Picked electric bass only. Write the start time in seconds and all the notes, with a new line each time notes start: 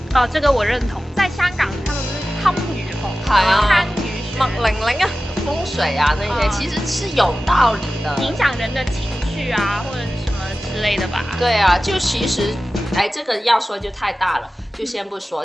0.11 E1
0.46 E1
0.81 E1
1.16 E1
1.52 E1
1.87 A1
2.22 A1
2.58 A1
2.93 A1
3.27 A1
3.62 A1
3.98 A1
4.32 A1
4.68 E1
5.02 E1
5.38 E1
5.73 E2
6.07 E1
6.43 B1
6.77 B1
7.12 B1
7.47 A1
7.82 A1
8.18 A1
8.53 A1
8.87 A1
9.22 A1
9.57 A1
9.93 A1
10.27 E1
10.63 E1
10.98 E1
11.33 E2
11.68 E1
12.03 B1
12.38 B1
12.74 B1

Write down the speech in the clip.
哦，这个我认同。在香港，他们不是堪舆吼，堪舆学麥玲玲啊，风水啊那些啊其实是有道理的。影响人的情绪啊，或者是什么之类的吧？对啊，就其实，哎，这个要说就太大了，就先不说。